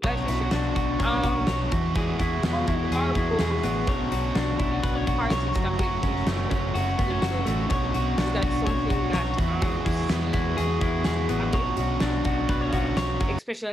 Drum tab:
HH |xxxxxxxx|xxxxxxxx|xxxxxxxx|xxxxxxxx|
SD |--o---o-|--o---o-|--o---o-|--o---o-|
BD |o--ooo-o|oo-o-o--|o--ooo-o|oo-o-o--|

HH |xxxxxxxx|xxxxxxxx|xxxxxxxx|
SD |--o---o-|--o---o-|--o---o-|
BD |o--ooo-o|oo-o-o--|o--ooo-o|